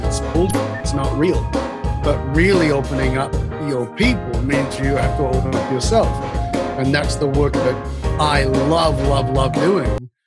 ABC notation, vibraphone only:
X:1
M:4/4
L:1/16
Q:"Swing" 1/4=120
K:Ebmix
V:1 name="Vibraphone"
g a a2 _f2 a2 c' b b4 a2 | g12 z4 | z4 e2 f4 g2 a2 a2- | a2 f4 d4 z6 |
z2 e4 e2 f4 e2 c2 |]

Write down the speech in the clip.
It's bull. It's not real. But really opening up your people means you have to open up yourself, and that's the work that I love, love, love doing.